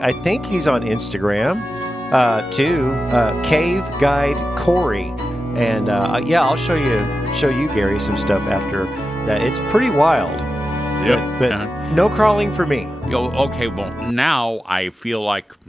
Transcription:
Already playing: oboe A4, flute C#6
0.09 double bass section B1, cello section B2, bassoon F#3, french horn section F#3 D4, viola section F#3 F#4, violin section D6, flute D6
0.51 viola section F#3 F#4, violin section D6
0.94 viola section F#3 F#4, violin section D6
1.37 double bass section A#1, cello section A#2, bassoon F#3, french horn section F#3 C#4, viola section F#3 F#4, violin section F#4 C#6, clarinet F#4, trumpet section C#5, oboe C#5, flute C#6
1.81 viola section F#3 F#4, violin section C#6
2.23 viola section F#3 F#4, clarinet A#4, violin section A#4 C#6, trumpet section F#5, oboe F#5
2.65 double bass section B1, cello section B2, bassoon F#3, french horn section F#3 B3, viola section A3 F#4, violin section G#4 B5, clarinet G#4, trumpet section E5, oboe E5, flute B5
3.08 viola section A3 F#4, violin section B5
3.50 viola section A3 F#4, violin section B5
3.91 double bass section B1, cello section B2, bassoon F#3, french horn section F#3 B3, viola section A3 F#4, violin section F#4 B5, clarinet F#4, trumpet section D5, oboe D5, flute B5
4.34 viola section A3 F#4, violin section B5
4.75 viola section A3 F#4, violin section B5
5.18 double bass section B1, cello section B2, bassoon E3, french horn section E3 D4, viola section D4 E4, violin section B5, flute D6
5.59 viola section D4 E4, violin section B5
6.01 viola section D4 E4, violin section B5
6.42 double bass section B1, cello section B2, bassoon E3, french horn section E3 D4, violin section B3 B5, clarinet B3, viola section D4 E4, trumpet section G#4, oboe G#4, flute D6
6.84 viola section D4 E4, violin section B5
7.26 viola section D4 E4, violin section E4 B5, clarinet E4, oboe C#5, trumpet section C#5
7.67 double bass section C#2, cello section C#3, bassoon E3, french horn section E3 C#4, viola section C#4 E4, violin section D4 A5, clarinet D4, oboe B4, trumpet section B4, flute C#6
8.10 viola section C#4 E4, violin section A5
8.53 viola section C#4 E4, violin section A5
8.95 double bass section C#2, cello section C#3, bassoon E3, french horn section E3 C#4, clarinet C#4, violin section C#4 A5, viola section C#4 E4, trumpet section A4, oboe A4, flute C#6
9.39 viola section C#4 E4, violin section A5
9.82 viola section C#4 E4, violin section A5
10.26 double bass section D2, cello section D3, french horn section F#3 D4, bassoon F#3, viola section B3 F#4, clarinet D4, violin section D4 F#5, trumpet section B4, oboe B4, flute D6
10.70 viola section B3 F#4, violin section F#5
11.14 viola section B3 F#4, violin section F#5
11.60 double bass section D2, cello section D3, french horn section F#3 D4, bassoon F#3, viola section B3 F#4, violin section B3 F#5, clarinet B3, oboe F#4, trumpet section F#4, flute D6
12.06 viola section B3 F#4, violin section F#5
12.54 viola section B3 F#4, violin section F#5
13.01 double bass section E1, cello section E2, timpani E2, bassoon A3, violin section A3 A5, french horn section A3 C#4, clarinet A3, viola section C#4 E4, trumpet section E4, oboe E4, flute C#6
13.49 viola section C#4 E4, violin section A5
13.96 viola section C#4 E4, violin section A5

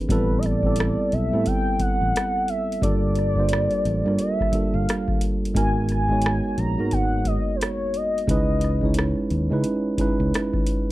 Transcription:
Already playing: tine electric piano E3 B3 C#4 D#4 G#4 A#4 B4
0.09 fingered electric bass A1, tine electric piano G3 B3 C4 E4 A4, soft synth lead B4, kick, closed hi-hat
0.38 soft synth lead E5
0.43 soft synth lead D5, cross-stick, closed hi-hat
0.63 tine electric piano G3 B3 C4 E4 A4, kick
0.76 closed hi-hat
0.80 cross-stick
1.12 fingered electric bass B1, soft synth lead E5, closed hi-hat
1.32 fingered electric bass A2, tine electric piano G3 B3 C4 E4 A4
1.46 soft synth lead G5, kick, closed hi-hat
1.79 soft synth lead F#5, muted fingered electric bass stroke, kick, closed hi-hat
2.01 fingered electric bass A1
2.16 cross-stick, closed hi-hat
2.48 soft synth lead E5, closed hi-hat
2.72 closed hi-hat
2.81 fingered electric bass G1, tine electric piano G3 A#3 D4 F4 A4, soft synth lead D5, kick, closed hi-hat
3.15 cross-stick, closed hi-hat
3.36 tine electric piano G3 A#3 D4 F4 C5, kick
3.49 closed hi-hat
3.53 cross-stick
3.71 closed hi-hat
3.85 fingered electric bass A1, closed hi-hat
4.05 fingered electric bass G2, tine electric piano G3 A#3 D4 F4 A#4, cross-stick
4.19 soft synth lead E5, closed hi-hat
4.41 kick, cross-stick
4.52 tine electric piano G3 A#3 D4 F4 A4, muted fingered electric bass stroke, kick, closed hi-hat
4.74 fingered electric bass G1, soft synth lead F5
4.89 cross-stick, closed hi-hat
5.08 kick
5.21 closed hi-hat
5.45 closed hi-hat
5.54 fingered electric bass G#1, tine electric piano G#3 B3 D#4 F#4 A#4, soft synth lead G#5, kick, closed hi-hat
5.89 soft synth lead G#5, cross-stick, closed hi-hat
6.09 tine electric piano G#3 B3 D#4 F#4 C#5, kick
6.22 closed hi-hat
6.26 cross-stick
6.58 fingered electric bass A#1, soft synth lead A#5, closed hi-hat
6.78 fingered electric bass G#2, tine electric piano G#3 A#3 D#4 F#4 A#4
6.85 tine electric piano B3
6.91 soft synth lead F#5, kick, closed hi-hat
7.25 soft synth lead D#5, kick, closed hi-hat
7.56 soft synth lead C5
7.61 soft synth lead C#5, cross-stick, closed hi-hat
7.94 soft synth lead D#5, closed hi-hat
8.18 closed hi-hat
8.27 fingered electric bass C#2, tine electric piano G#3 C#4 D#4 E4 B4, soft synth lead D#5, kick, closed hi-hat
8.61 cross-stick, closed hi-hat
8.81 tine electric piano G#3 C#4 D#4 E4, kick
8.85 tine electric piano C#5
8.94 closed hi-hat
8.99 cross-stick
9.30 fingered electric bass D#2, closed hi-hat
9.50 fingered electric bass C#3, tine electric piano G#3 C#4 D#4 E4 B4
9.64 closed hi-hat
9.98 tine electric piano G#3 C#4 D#4 E4 B4, muted fingered electric bass stroke, kick, closed hi-hat
10.20 fingered electric bass C#2
10.34 cross-stick, closed hi-hat
10.54 kick
10.67 closed hi-hat

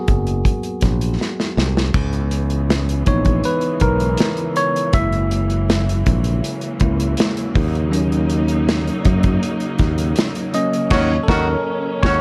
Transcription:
Already playing: tine electric piano F#3 A#3 B3 F#4 G#4 A#4
0.08 fingered electric bass F#1, kick, closed hi-hat
0.27 closed hi-hat
0.45 kick, closed hi-hat
0.63 closed hi-hat
0.81 fingered electric bass A#1, kick, snare, closed hi-hat
1.01 closed hi-hat
1.21 snare
1.40 snare
1.57 fingered electric bass C2, snare
1.77 snare
1.94 fingered electric bass C#2, string section C#3 E3 G#3 B3, kick, splash
2.13 closed hi-hat
2.31 closed hi-hat
2.50 closed hi-hat
2.70 snare, closed hi-hat
2.89 closed hi-hat
3.06 fingered electric bass A#1, tine electric piano E3 B3 D#4 C#5, kick, closed hi-hat
3.25 kick, closed hi-hat
3.44 tine electric piano B4, closed hi-hat
3.61 closed hi-hat
3.80 fingered electric bass B1, tine electric piano A#4, kick, closed hi-hat
4.00 closed hi-hat
4.17 snare, closed hi-hat
4.37 closed hi-hat
4.56 tine electric piano C#5, closed hi-hat
4.76 closed hi-hat
4.93 fingered electric bass F#1, string section F#3 A#3, tine electric piano G#3 A#3 E4 E5, kick, closed hi-hat
5.12 closed hi-hat
5.31 closed hi-hat
5.50 closed hi-hat
5.70 snare, closed hi-hat
5.89 closed hi-hat
6.06 fingered electric bass A#1, kick, closed hi-hat
6.24 closed hi-hat
6.44 closed hi-hat
6.61 closed hi-hat
6.80 fingered electric bass C#2, tine electric piano G#3 A#3 E4, kick, closed hi-hat
7.00 closed hi-hat
7.17 snare, closed hi-hat
7.37 closed hi-hat
7.55 fingered electric bass D#2, string section D#4, kick, open hi-hat
7.75 closed hi-hat
7.91 tine electric piano F#3 A#3 C#4, closed hi-hat
8.12 closed hi-hat
8.30 closed hi-hat
8.48 closed hi-hat
8.69 snare, closed hi-hat
8.87 closed hi-hat
9.05 fingered electric bass F#2, kick, closed hi-hat
9.23 kick, closed hi-hat
9.43 closed hi-hat
9.60 closed hi-hat
9.79 fingered electric bass D#2, kick, snare, closed hi-hat
9.98 closed hi-hat
10.16 snare, closed hi-hat
10.35 closed hi-hat
10.53 tine electric piano F#3 A#3 C#4 D#5, string section C#4, closed hi-hat
10.73 closed hi-hat
10.90 fingered electric bass D#2, horn section D#3 C#4 F#4, tine electric piano C#5, kick, snare, crash
11.23 tine electric piano A4
11.28 fingered electric bass D#2, horn section D#3 C#4 F#4, tine electric piano A#4, kick, snare
12.03 fingered electric bass D#2, horn section D#3 C#4 F#4, tine electric piano C#5, kick, snare

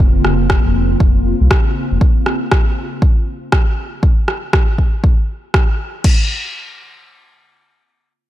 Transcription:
Already playing: analog synth bass F1, ambient pad C#3 A#3 C4 F4
0.25 analog synth bass F1, cross-stick
0.50 kick, cross-stick
0.65 analog synth bass F1
1.00 analog synth bass F1, kick
1.41 analog synth bass C2
1.51 kick, cross-stick
1.91 analog synth bass F1
2.01 kick
2.26 cross-stick
2.52 kick, cross-stick
3.02 kick
3.52 kick, cross-stick
4.03 kick
4.28 cross-stick
4.53 kick, cross-stick
4.78 kick
5.04 kick
5.54 kick, cross-stick
6.04 kick, crash

